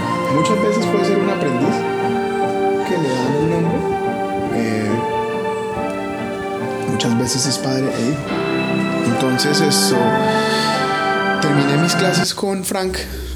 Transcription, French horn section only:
0.02 C5
0.80 F4
1.62 G4
2.83 A#4
3.23 A4
3.63 G4
4.47 F4
4.88 A4
5.75 G4
8.26 E3
9.09 G3
9.91 A3
10.73 G3
11.54 F3

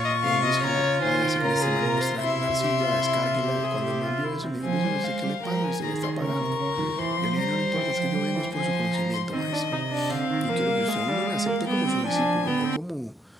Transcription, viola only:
Already playing: F4
2.21 E4
2.62 G4
2.81 F4
3.02 E4
3.23 F4
3.44 G4
3.64 G#4
3.84 G4
4.04 F4
4.25 E4
4.44 C4
9.33 C4
9.53 D4
9.72 D#4
9.91 D4
10.10 C4
10.49 A#3
10.88 G#3
11.08 G3
11.28 G#3
11.47 A#3
11.67 B3
11.87 C4
12.07 D4
12.46 B3
12.67 C4

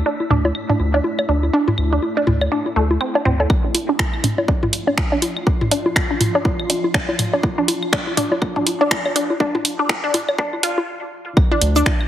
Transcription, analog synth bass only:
0.30 D2
0.79 D2
1.29 D2
1.78 D2
2.27 D2
2.76 D2
3.25 D2
11.62 D2

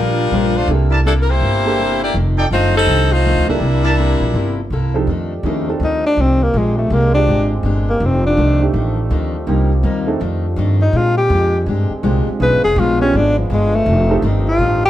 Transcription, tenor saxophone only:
5.84 D#4
6.06 D4
6.21 C4
6.43 A#3
6.58 G#3
6.78 A3
6.93 A#3
7.15 D4
7.90 A#3
8.05 C4
8.26 D4
10.82 D#4
10.97 F4
11.18 G4
12.43 B4
12.65 G#4
12.79 F4
13.02 C#4
13.17 D4
13.39 F3
13.54 G#3
13.75 A3
14.48 F4
14.86 G4

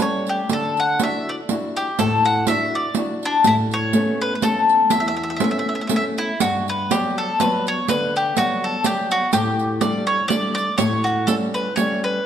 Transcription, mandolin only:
0.02 C#5
0.29 G4
0.53 A4
0.80 F#5
1.03 E5
1.29 D5
1.77 G4
1.99 A4
2.25 F#5
2.48 E5
2.75 D5
3.25 D4
3.47 E4
3.74 C#5
4.22 B4
4.35 B4
4.43 A4
4.91 E5
5.00 E5
5.08 E5
5.17 E5
5.23 E5
5.30 E5
5.37 E5
5.44 E5
5.51 E5
5.59 E5
5.69 E5
5.75 E5
5.81 E5
5.87 E5
5.96 E5
6.18 E4
6.41 F#4
6.69 B4
6.91 G4
7.18 A4
7.41 B4
7.68 C#5
7.89 B4
8.16 G4
8.38 F#4
8.64 A4
8.86 G4
9.12 F#4
9.33 G4
9.81 D5
10.07 C#5
10.28 D5
10.55 D5
10.78 C#5
11.04 F#4
11.27 A4
11.54 B4
11.76 C#5
12.04 B4

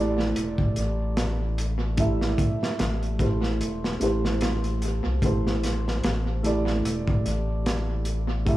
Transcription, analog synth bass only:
Already playing: A1
0.36 E1
0.77 A1
2.80 A1
3.61 E1
4.01 A1
5.06 C2
5.23 A1
6.04 A1
6.85 E1
7.25 A1

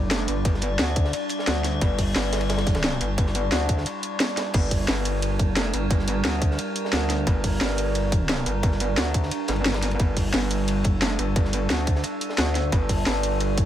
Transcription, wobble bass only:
Already playing: G1
0.02 F#1
0.28 G1
0.79 D2
1.47 D2
1.82 G1
2.16 G1
3.01 G1
3.52 D2
4.54 G1
4.88 G1
5.47 F#1
5.74 G1
6.25 D2
6.93 D2
7.27 G1
7.61 G1
8.46 G1
8.97 D2
9.49 G1
10.00 G1
10.34 G1
10.93 F#1
11.19 G1
11.70 D2
12.38 D2
12.72 G1
13.06 G1

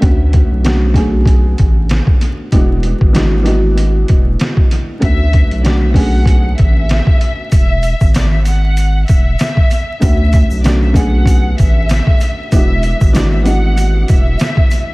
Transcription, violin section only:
5.02 E5
5.64 D5
5.83 E5
5.95 F#5
6.59 E5
7.52 E5
8.16 D5
8.31 E5
8.46 F#5
9.07 E5
10.02 E5
10.63 D5
10.83 E5
10.98 F#5
11.59 E5
12.52 E5
13.15 D5
13.31 E5
13.45 F#5
14.10 E5

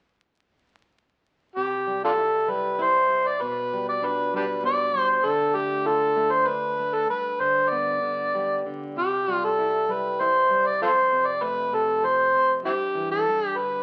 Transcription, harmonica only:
1.56 G4
2.04 D4 F4 A4
2.50 B4
2.83 C5
3.27 D5
3.41 B4
3.89 D5
4.06 B4
4.36 D4 G4 B4
4.65 D5
4.99 C5
5.10 C5
5.25 A4
5.54 G4
5.86 A4
6.31 C5
6.47 B4
6.94 A4
7.10 B4
7.40 C5
7.70 D5
8.98 G4
9.33 F4
9.45 A4
9.92 B4
10.21 C5
10.66 D5
10.82 F4 A4 C5
11.26 D5
11.43 B4
11.74 A4
12.05 C5
12.65 C4 E4 G4
13.11 A4
13.47 G4
13.57 B4

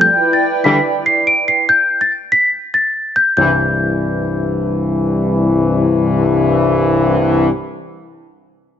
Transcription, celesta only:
0.01 G6
0.33 A6
0.64 B6
1.06 C7
1.27 D7
1.48 C7
1.69 G6
2.01 A6
2.32 B6
2.74 A6
3.16 G6
3.37 G6

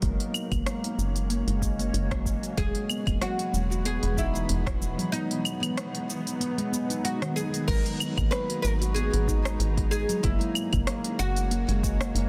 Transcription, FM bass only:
0.02 F#1
0.52 F#1
0.98 F#1
1.48 F#1
1.94 F#1
2.58 E1
3.07 E1
3.54 E1
4.03 E1
4.50 E1
7.68 G#1
8.18 G#1
8.64 G#1
9.14 G#1
9.60 G#1
10.24 F#1
10.73 F#1
11.20 F#1
11.68 F#1
12.15 F#1

